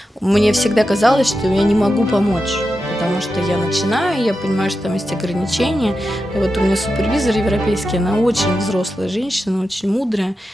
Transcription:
0.30 double bass section G1, harp G2, cello section G2, french horn section B3, violin section D5, triangle
0.56 harp D3, viola section B4 D5, violin section G5
0.81 cello section D2, harp B3, french horn section E4, violin section B4
1.07 harp D3, french horn section D4, viola section B4 D5, violin section G5
1.31 double bass section E1, harp E2, cello section E2, french horn section G4, violin section A4
1.56 harp B2, french horn section E4, viola section B4 E5, violin section G5
1.81 cello section B2, harp B3, french horn section C4, violin section G4
2.06 harp B2, viola section B4 E5, violin section G5
2.19 french horn section B3
2.30 double bass section C2, cello section C2, harp C3, french horn section A3, violin section C5 E5, viola section C5 E5
2.56 harp E4
2.79 double bass section D2, cello section D2, harp D3, french horn section D4, violin section A4 F#5, viola section C5 D5
3.06 french horn section F#4, harp F#4 C5
3.30 double bass section G1, harp G2, cello section G2, french horn section G4, violin section B4 G5, viola section B4 D5
3.57 harp D3
3.82 harp G3, violin section G5
4.07 harp D3, violin section B5
4.32 double bass section G2, harp G2, cello section G4, marimba B4, triangle
4.58 harp D3, viola section D4, violin section G4 B4
4.82 double bass section D2, harp G3, cello section D4, marimba E5
5.07 harp D3, viola section D4, violin section G4 B4, marimba D5
5.33 harp E2, double bass section E2, cello section E4, marimba G5
5.58 harp B2, viola section E4, violin section G4 B4, marimba E5
5.83 double bass section B1, harp G3, cello section G4, marimba C5
6.07 harp B2, viola section E4, violin section G4 B4
6.21 marimba B4
6.32 double bass section C2, harp C3, cello section A4, marimba C5
6.57 harp E4, viola section E4, violin section A4
6.82 double bass section C#2, harp C#3, marimba E5
6.90 marimba D5
6.96 marimba E5
7.08 viola section E4, harp E4 G4, violin section G4 A4
7.33 double bass section D2, harp D3, marimba G5
7.59 viola section D4, harp D4 G4, violin section G4 B4
7.84 double bass section D2, harp D3, cello section F#4, marimba F#5
8.11 viola section D4, harp D4 A4, violin section A4 C5
8.33 harp G2 G3
8.37 double bass section G1, cello section G2, harp B3 D4, viola section D4, violin section G4 D5, marimba B5
8.41 harp G4 D5

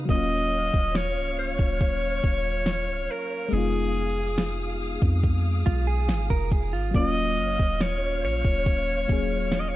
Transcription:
0.05 808-style bass D#1, fm electric piano F#3 A#3, string section C#5 F5 F6, kick, closed hi-hat
0.10 fm electric piano C#4, alto saxophone D#5
0.14 fm electric piano F4
0.23 closed hi-hat
0.38 closed hi-hat
0.52 closed hi-hat
0.74 808-style bass D#1, kick
0.95 alto saxophone C#5, snare, closed hi-hat
1.17 808-style bass C#1
1.38 alto saxophone C#5, open hi-hat
1.59 808-style bass D#1, kick
1.81 kick, closed hi-hat
2.23 808-style bass D#1, kick, closed hi-hat
2.66 snare, closed hi-hat
2.88 808-style bass C#1
3.08 alto saxophone A#4, closed hi-hat
3.49 808-style bass F1, fm electric piano G#3 B3, string section G#4 F5 D#6, closed hi-hat
3.53 fm electric piano D#4, alto saxophone G#4
3.58 fm electric piano F4
3.94 closed hi-hat
4.38 snare, closed hi-hat
4.81 open hi-hat
5.02 808-style bass F2, kick
5.23 kick, closed hi-hat
5.66 808-style bass B1, clean electric guitar F4, kick, closed hi-hat
5.87 clean electric guitar G#4
6.09 808-style bass G#1, snare, closed hi-hat
6.30 808-style bass F1, clean electric guitar A#4, kick
6.50 clean electric guitar G#4, kick, closed hi-hat
6.73 808-style bass G#1, clean electric guitar F4
6.91 808-style bass D#1, fm electric piano F#3 A#3, string section C#5 F5 F6, kick, closed hi-hat
6.96 fm electric piano C#4, alto saxophone D#5
7.00 fm electric piano F4
7.37 808-style bass F#1, closed hi-hat
7.59 808-style bass D#1, kick
7.80 alto saxophone C#5, snare, closed hi-hat
8.23 808-style bass A#1, alto saxophone C#5, open hi-hat
8.45 808-style bass D#1, kick
8.66 kick, closed hi-hat
9.08 808-style bass D#1, fm electric piano F#3 A#3 C#4, kick, closed hi-hat
9.12 fm electric piano G#4
9.52 snare, closed hi-hat
9.60 alto saxophone D#5
9.69 alto saxophone C#5

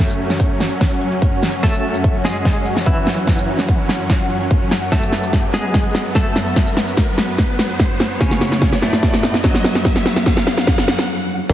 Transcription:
Already playing: supersaw synth F#2 F#3 C#4, clean electric guitar A3 A4, ambient pad C#4 F#4 C#5 F#5, riser
0.09 shaker
0.30 snare, closed hi-hat, shaker
0.40 kick, closed hi-hat
0.60 snare
0.81 kick, snare, closed hi-hat
1.01 closed hi-hat
1.12 closed hi-hat
1.22 kick, closed hi-hat
1.43 snare
1.53 closed hi-hat
1.63 clean electric guitar A3 A4, kick, snare, closed hi-hat
1.74 shaker
1.94 closed hi-hat, shaker
2.04 kick, closed hi-hat
2.25 clean electric guitar G#3 G#4, snare
2.45 kick, snare, closed hi-hat
2.66 closed hi-hat, shaker
2.77 snare, closed hi-hat
2.86 clean electric guitar E3 E4, kick, closed hi-hat
3.07 snare
3.18 closed hi-hat
3.27 kick, snare, closed hi-hat
3.38 shaker
3.59 snare, closed hi-hat, shaker
3.69 kick, closed hi-hat
3.89 snare
4.10 kick, snare, closed hi-hat
4.30 closed hi-hat
4.41 closed hi-hat
4.51 kick, closed hi-hat
4.71 snare
4.82 closed hi-hat
4.92 clean electric guitar A3 A4, supersaw synth B3, kick, snare, closed hi-hat
5.03 shaker
5.12 snare
5.23 closed hi-hat, shaker
5.33 kick, snare, closed hi-hat
5.54 clean electric guitar G#3 G#4, snare
5.74 kick, snare, closed hi-hat
5.95 snare, closed hi-hat, shaker
6.05 closed hi-hat
6.15 clean electric guitar A3 A4, kick, snare, closed hi-hat
6.36 snare, open hi-hat
6.46 closed hi-hat
6.56 kick, snare, closed hi-hat
6.67 shaker
6.77 snare
6.87 closed hi-hat, shaker
6.97 kick, snare, closed hi-hat
7.18 snare
7.38 kick, snare, closed hi-hat
7.59 snare, closed hi-hat
7.70 closed hi-hat
7.79 kick, snare, closed hi-hat
8.00 snare, open hi-hat
8.11 closed hi-hat
8.21 clean electric guitar C#3 C#4, kick, snare, closed hi-hat
8.31 snare, shaker
8.41 snare
8.52 snare, closed hi-hat, shaker
8.62 kick, snare, closed hi-hat
8.73 snare
8.82 clean electric guitar A2 A3, snare
8.93 snare
9.03 kick, snare, closed hi-hat
9.14 snare
9.23 snare, closed hi-hat, shaker
9.34 snare, closed hi-hat
9.44 clean electric guitar F#2 F#3, kick, snare, closed hi-hat
9.55 snare
9.64 snare, open hi-hat
9.75 snare, closed hi-hat
9.85 kick, snare, closed hi-hat
9.96 snare, shaker
10.06 snare
10.16 snare, closed hi-hat, shaker
10.26 kick, snare, closed hi-hat
10.37 snare
10.47 snare
10.58 snare
10.67 kick, snare, closed hi-hat
10.78 snare
10.88 snare, closed hi-hat
10.99 snare, closed hi-hat
11.49 wobble bass F#1, supersaw synth F#3 F#4 A4 C#5, kick, closed hi-hat, crash

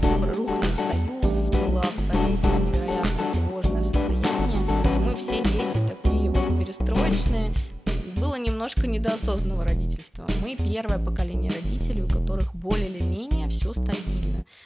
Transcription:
0.02 analog synth bass E1, tine electric piano G3 A3 D4 F#4, clean electric guitar G3 D4 F#4 A4, kick, closed hi-hat
0.10 tine electric piano G4
0.18 muted clean electric guitar stroke
0.33 muted clean electric guitar stroke, closed hi-hat
0.48 analog synth bass E1, clean electric guitar G3 D4 F#4 A4
0.62 analog synth bass E1, muted clean electric guitar stroke, snare, clap, closed hi-hat
0.78 clean electric guitar G3 D4 F#4 A4
0.92 analog synth bass E2, muted clean electric guitar stroke, closed hi-hat
1.08 muted clean electric guitar stroke
1.22 analog synth bass A1, tine electric piano G3 A3 D4 G4, muted clean electric guitar stroke, kick, closed hi-hat
1.52 clean electric guitar G3 D4 F#4 B4, kick, closed hi-hat
1.68 analog synth bass B1, muted clean electric guitar stroke
1.83 snare, clap, closed hi-hat
1.98 analog synth bass G1, muted clean electric guitar stroke
2.13 analog synth bass E1, tine electric piano G3 A3 D4 F#4, clean electric guitar G3 D4 F#4 A4, open hi-hat
2.28 analog synth bass D#1, muted clean electric guitar stroke
2.43 analog synth bass E1, clean electric guitar G3 D4 F#4 A4, tine electric piano G3 A3 D4 G4, kick, closed hi-hat
2.59 muted clean electric guitar stroke
2.73 muted clean electric guitar stroke, kick, closed hi-hat
2.88 analog synth bass E1, clean electric guitar G3 D4 F#4 A4
3.04 analog synth bass E1, muted clean electric guitar stroke, snare, clap, closed hi-hat
3.19 clean electric guitar G3 D4 F#4 A4
3.33 analog synth bass E2, muted clean electric guitar stroke, closed hi-hat
3.50 muted clean electric guitar stroke
3.63 analog synth bass A1, tine electric piano G3 A3 D4 F#4, muted clean electric guitar stroke, kick, closed hi-hat
3.93 clean electric guitar G3 D4 F#4 B4, kick, closed hi-hat
4.09 analog synth bass B1, muted clean electric guitar stroke
4.23 clean electric guitar G3 D4 F#4 A4, snare, clap, closed hi-hat
4.39 analog synth bass G1
4.54 analog synth bass G1, tine electric piano G3 A3 D4 F#4, muted clean electric guitar stroke, open hi-hat
4.68 analog synth bass G#1, clean electric guitar G3 D4 F#4 A4
4.84 analog synth bass A1, clean electric guitar G3 C#4 F#4 B4, tine electric piano G3 B3 C#4 F#4, kick, closed hi-hat
4.99 muted clean electric guitar stroke
5.13 muted clean electric guitar stroke, closed hi-hat
5.28 analog synth bass A1, clean electric guitar G3 C#4 F#4 B4
5.44 analog synth bass A1, muted clean electric guitar stroke, snare, clap, closed hi-hat
5.59 clean electric guitar G3 C#4 F#4 B4
5.74 analog synth bass A2, muted clean electric guitar stroke, closed hi-hat
5.89 muted clean electric guitar stroke
6.04 analog synth bass C#2, tine electric piano G3 B3 C#4 F#4, muted clean electric guitar stroke, kick, closed hi-hat
6.34 clean electric guitar G3 C#4 F#4 C#5, kick, closed hi-hat
6.49 analog synth bass E2, muted clean electric guitar stroke
6.80 analog synth bass B1, muted clean electric guitar stroke
6.95 analog synth bass E1, clean electric guitar G3 C#4 F#4 B4, tine electric piano G3 B3 C#4 A4, snare
7.10 analog synth bass D#1, muted clean electric guitar stroke, snare
7.26 analog synth bass E1, kick, closed hi-hat
7.56 kick, closed hi-hat
7.71 analog synth bass E1
7.86 analog synth bass E1, snare, closed hi-hat
8.16 analog synth bass E2, closed hi-hat
8.47 kick, closed hi-hat
8.76 analog synth bass A1, kick, closed hi-hat
9.08 snare, closed hi-hat
9.23 analog synth bass B1
9.38 analog synth bass E1, closed hi-hat
9.53 analog synth bass D#1
9.68 analog synth bass E1, kick, closed hi-hat
9.99 closed hi-hat
10.14 analog synth bass E1
10.28 analog synth bass E1, snare, closed hi-hat
10.58 analog synth bass E2, closed hi-hat
10.89 analog synth bass A1, kick, closed hi-hat
11.18 kick, closed hi-hat
11.34 analog synth bass B1
11.49 snare, closed hi-hat
11.64 analog synth bass G1
11.80 analog synth bass E1, closed hi-hat
11.94 analog synth bass D#1
12.10 analog synth bass E1, kick, closed hi-hat
12.40 kick, closed hi-hat
12.55 analog synth bass E1
12.70 analog synth bass E1, snare, closed hi-hat
13.00 analog synth bass E2, closed hi-hat
13.31 analog synth bass A1, kick, closed hi-hat
13.61 kick, closed hi-hat
13.76 analog synth bass B1
13.92 snare, closed hi-hat
14.07 analog synth bass G1
14.22 analog synth bass G1, closed hi-hat
14.38 analog synth bass G#1

